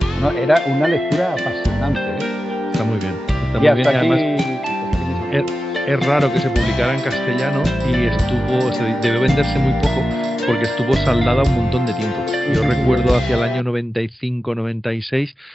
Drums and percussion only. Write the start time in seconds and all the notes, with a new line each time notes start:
0.01 kick, crash
0.56 ride
1.12 snare, ride
1.38 ride
1.65 kick, ride
2.20 ride
2.74 snare, ride
3.01 ride
3.29 kick, ride
3.84 ride
4.39 snare, ride
4.66 ride
4.93 kick, ride
5.48 ride
6.01 snare
6.19 snare
6.37 snare
6.55 kick, crash, tambourine
6.84 tambourine
6.98 tambourine
7.10 closed hi-hat
7.38 tambourine
7.53 tambourine
7.65 snare, closed hi-hat
7.80 tambourine
8.19 kick, closed hi-hat, tambourine
8.48 tambourine
8.60 tambourine
8.74 closed hi-hat
9.02 tambourine
9.16 tambourine
9.28 snare, closed hi-hat
9.43 tambourine
9.83 kick, closed hi-hat, tambourine
10.11 tambourine
10.24 tambourine
10.38 closed hi-hat
10.64 tambourine
10.80 tambourine
10.93 snare, closed hi-hat
11.05 tambourine
11.44 kick, closed hi-hat, tambourine
11.73 tambourine
11.87 tambourine
12.01 closed hi-hat
12.28 tambourine
12.42 tambourine
12.54 snare, closed hi-hat
12.71 tambourine
12.97 tambourine
13.10 kick, crash, tambourine
13.38 tambourine